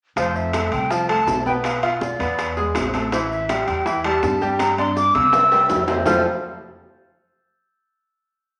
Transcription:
0.16 0.68 F1 medium
0.16 0.47 F3 medium
0.16 0.47 F4 medium
0.16 0.37 C5 medium
0.16 high bongo medium
0.16 high conga soft
0.16 high timbale medium
0.16 maracas medium
0.35 0.74 E5 medium
0.35 high conga soft
0.35 maracas soft
0.53 0.84 A3 medium
0.53 0.84 A4 medium
0.53 high bongo medium
0.53 high conga medium
0.53 high timbale medium
0.53 maracas medium
0.72 1.23 C2 medium
0.72 0.92 G5 medium
0.72 high timbale medium
0.72 maracas soft
0.90 1.06 F3 medium
0.90 1.06 F4 medium
0.90 1.08 A5 medium
0.90 high bongo medium
0.90 high conga soft
0.90 maracas medium
1.09 1.39 A3 medium
1.09 1.39 A4 medium
1.09 1.43 A5 loud
1.09 high conga soft
1.09 high timbale medium
1.09 maracas soft
1.27 2.14 B1 medium
1.27 high bongo medium
1.27 low bongo medium
1.27 high conga medium
1.27 low timbale medium
1.27 maracas medium
1.46 1.76 B3 medium
1.46 1.77 B4 medium
1.46 1.52 G5 loud
1.46 high conga medium
1.46 maracas soft
1.64 1.71 F5 medium
1.64 high bongo medium
1.64 high conga soft
1.64 high timbale medium
1.64 maracas medium
1.83 2.13 F4 medium
1.83 1.89 E5 medium
1.83 2.13 F5 medium
1.83 high conga soft
1.83 high timbale medium
1.83 maracas soft
2.01 2.71 D5 medium
2.01 high bongo medium
2.01 high conga medium
2.01 maracas medium
2.19 2.71 E2 medium
2.19 2.50 B3 medium
2.19 2.50 B4 medium
2.19 high bongo soft
2.19 high conga soft
2.19 high timbale medium
2.19 maracas soft
2.39 high bongo medium
2.39 high conga soft
2.39 high timbale medium
2.39 maracas medium
2.57 2.87 G#3 medium
2.57 2.87 G#4 medium
2.57 high bongo soft
2.57 high conga soft
2.57 maracas soft
2.75 3.61 A1 medium
2.75 high bongo medium
2.75 low bongo medium
2.75 high conga medium
2.75 high timbale medium
2.75 low timbale medium
2.75 maracas medium
2.94 3.09 A3 medium
2.94 3.09 A4 medium
2.94 high bongo soft
2.94 high conga medium
2.94 high timbale medium
2.94 maracas soft
3.12 3.43 E3 medium
3.12 3.43 E4 medium
3.12 3.18 C5 medium
3.12 high bongo medium
3.12 high conga soft
3.12 high timbale medium
3.12 maracas medium
3.30 3.68 E5 medium
3.30 high conga soft
3.30 maracas soft
3.49 3.79 G3 medium
3.49 3.79 G4 medium
3.49 high bongo medium
3.49 high conga medium
3.49 high timbale medium
3.49 maracas medium
3.67 4.19 E2 medium
3.67 4.04 G5 medium
3.67 high timbale medium
3.67 maracas soft
3.86 4.01 E3 medium
3.86 4.01 E4 medium
3.86 high bongo medium
3.86 high conga soft
3.86 maracas medium
4.04 4.34 G3 medium
4.04 4.35 G4 medium
4.04 4.55 A5 loud
4.04 high conga soft
4.04 high timbale medium
4.04 maracas soft
4.23 5.09 G2 medium
4.23 high bongo medium
4.23 low bongo medium
4.23 high conga medium
4.23 maracas medium
4.41 4.71 G3 medium
4.41 4.72 G4 medium
4.41 high conga medium
4.41 maracas soft
4.59 4.77 A#5 loud
4.59 high bongo medium
4.59 high conga medium
4.59 high timbale medium
4.59 maracas medium
4.78 5.09 D4 medium
4.78 5.09 D5 medium
4.78 4.95 C6 medium
4.78 high conga medium
4.78 high timbale medium
4.78 maracas soft
4.96 5.16 D6 loud
4.96 high bongo medium
4.96 maracas medium
5.14 5.66 C2 medium
5.14 5.45 A#3 medium
5.14 5.45 A#4 medium
5.14 5.88 E6 loud
5.14 high bongo soft
5.14 high conga medium
5.14 high timbale medium
5.14 maracas soft
5.33 high bongo medium
5.33 low conga medium
5.33 high timbale medium
5.33 maracas medium
5.51 5.81 G3 medium
5.51 5.82 G4 medium
5.51 high timbale medium
5.51 maracas soft
5.69 6.02 F2 medium
5.69 low bongo medium
5.69 low conga medium
5.69 low timbale medium
5.69 maracas medium
5.88 6.03 C4 medium
5.88 6.03 C5 medium
5.88 low bongo medium
5.88 low conga medium
5.88 low timbale loud
5.88 maracas soft
6.06 6.23 F1 medium
6.06 6.23 F3 medium
6.06 6.23 C4 medium
6.06 6.23 E4 medium
6.06 6.23 F4 medium
6.06 6.24 A4 medium
6.06 6.24 C5 medium
6.06 6.23 F6 medium
6.06 low bongo loud
6.06 low conga medium
6.06 low timbale medium
6.06 maracas loud

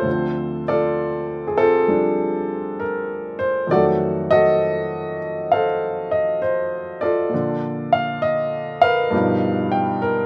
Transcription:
0.00 3.66 D2 soft
0.00 0.68 F4 medium
0.00 0.67 A4 medium
0.00 0.63 C5 medium
0.05 3.68 D3 soft
0.05 1.85 F3 soft
0.13 1.57 C4 soft
0.68 1.57 F4 medium
0.68 1.56 A4 medium
0.68 1.51 D5 medium
1.47 1.56 G#4 medium
1.58 3.35 C4 medium
1.58 3.35 F4 medium
1.58 2.82 A4 medium
1.87 3.68 F3 soft
1.87 3.69 G3 soft
1.87 3.70 D4 soft
2.80 3.40 A#4 medium
3.39 3.70 C5 medium
3.67 7.30 F2 soft
3.67 7.31 D#3 soft
3.67 7.32 F#3 soft
3.71 7.33 A3 medium
3.71 4.31 F#4 medium
3.71 4.31 A4 medium
3.71 3.84 D5 medium
4.31 6.07 F#4 medium
4.31 5.52 A4 medium
4.31 5.16 D#5 loud
5.52 7.01 A4 medium
5.52 6.40 C5 medium
5.52 5.65 F5 medium
6.11 6.39 D#5 medium
6.42 7.03 C5 medium
7.01 8.79 F4 medium
7.01 8.79 A4 medium
7.01 7.94 D5 medium
7.29 9.12 A#2 soft
7.29 9.10 F3 soft
7.34 9.14 D3 medium
7.93 8.24 F5 medium
8.22 8.83 D#5 medium
8.82 10.00 A#4 medium
8.82 10.26 B4 medium
8.82 9.68 F5 loud
9.10 10.26 G2 medium
9.10 10.26 F3 medium
9.10 10.26 G3 medium
9.14 10.26 B2 medium
9.14 10.26 D#4 medium
9.72 10.01 G5 medium
10.02 10.26 A#4 medium

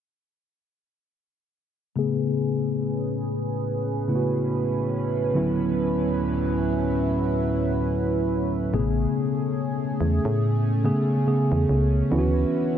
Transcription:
1.96 8.69 A2 medium
1.96 4.04 C#3 medium
1.96 4.04 A3 medium
1.96 4.05 B3 medium
1.96 8.69 C#4 medium
1.96 4.05 G#4 medium
1.96 8.69 B4 medium
4.08 5.35 C#3 medium
4.08 5.35 A3 soft
4.08 5.34 B3 soft
4.08 4.16 E4 soft
4.16 5.39 F#4 medium
5.34 8.70 D2 medium
5.34 8.68 D3 medium
5.34 8.69 F#3 medium
5.34 8.70 F#3 medium
5.34 8.69 B3 medium
5.34 8.70 C#4 medium
5.34 8.70 E4 medium
8.73 9.07 A1 loud
8.73 8.81 B2 medium
8.73 12.08 A3 medium
8.73 10.10 A3 medium
8.73 10.10 B3 medium
8.73 12.78 C#4 medium
8.73 12.08 G#4 medium
8.73 10.10 G#4 medium
8.79 10.13 C#3 medium
10.01 10.20 E2 medium
10.25 10.92 A2 medium
10.84 11.19 C#3 medium
10.84 11.20 A3 medium
10.84 11.20 B3 medium
10.84 11.20 G#4 medium
11.26 11.97 C#3 medium
11.26 11.97 A3 medium
11.26 11.97 B3 medium
11.26 11.98 G#4 medium
11.52 11.66 E2 medium
11.69 12.03 C#2 medium
12.10 12.45 D2 loud
12.10 12.78 D3 medium
12.10 12.78 E3 medium
12.10 12.78 B3 medium
12.10 12.78 C#4 medium
12.10 12.19 E4 medium
12.10 12.78 E4 medium
12.10 12.78 F#4 medium
12.10 12.78 B4 medium
12.18 12.78 F#4 medium

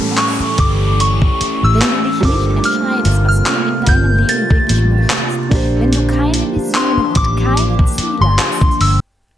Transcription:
0.00 2.18 A2 medium
0.00 2.20 E3 medium
0.00 2.18 G3 medium
0.00 5.48 A3 medium
0.00 2.19 C#4 medium
0.00 2.20 C#4 medium
0.00 2.20 E4 medium
0.00 2.20 G4 medium
0.00 2.20 A4 medium
0.00 downlifter medium
0.17 0.60 C#6 medium
0.17 clap loud
0.17 closed hi-hat medium
0.40 muted fingered electric bass stroke soft
0.58 1.29 G1 medium
0.58 1.01 D6 medium
0.58 kick medium
0.58 closed hi-hat medium
1.00 1.65 C#6 medium
1.00 closed hi-hat medium
1.22 kick medium
1.41 muted fingered electric bass stroke soft
1.41 closed hi-hat medium
1.63 1.79 A1 medium
1.63 2.20 E6 medium
1.82 clap loud
1.82 closed hi-hat medium
2.21 2.58 G1 loud
2.21 5.48 C3 medium
2.21 5.46 G3 medium
2.21 5.48 A#3 medium
2.21 5.47 D4 medium
2.21 5.48 F4 medium
2.21 5.47 F4 medium
2.21 5.48 A4 medium
2.21 kick loud
2.21 open hi-hat medium
2.25 5.49 A#4 medium
2.25 5.49 C5 medium
2.25 2.66 D6 medium
2.64 3.27 F6 loud
2.64 closed hi-hat medium
3.05 3.40 G1 loud
3.05 closed hi-hat medium
3.28 3.90 F6 loud
3.46 clap loud
3.46 closed hi-hat medium
3.86 4.22 G1 medium
3.86 4.30 G6 loud
3.86 kick medium
3.86 closed hi-hat medium
4.29 5.48 A6 loud
4.29 closed hi-hat medium
4.50 kick loud
4.69 5.05 A1 loud
4.69 closed hi-hat medium
5.10 clap loud
5.10 closed hi-hat medium
5.49 6.41 A#1 medium
5.49 8.75 D3 medium
5.49 9.01 F3 medium
5.49 8.76 A#3 medium
5.49 9.01 A#3 medium
5.49 9.01 D4 medium
5.49 8.76 D4 medium
5.49 9.01 G4 medium
5.49 kick loud
5.49 open hi-hat medium
5.53 8.77 G4 medium
5.53 8.78 C5 medium
5.93 closed hi-hat medium
6.34 closed hi-hat medium
6.56 muted fingered electric bass stroke soft
6.75 7.18 C6 medium
6.75 clap loud
6.75 closed hi-hat medium
6.97 muted fingered electric bass stroke soft
7.15 7.86 A1 medium
7.15 8.24 D6 medium
7.15 kick medium
7.15 closed hi-hat medium
7.57 closed hi-hat medium
7.79 kick loud
7.98 muted fingered electric bass stroke soft
7.98 closed hi-hat medium
8.20 8.37 G1 medium
8.20 8.83 C6 medium
8.39 clap loud
8.39 closed hi-hat medium
8.61 kick loud
8.80 9.01 G1 medium
8.80 9.01 E6 loud
8.80 open hi-hat medium

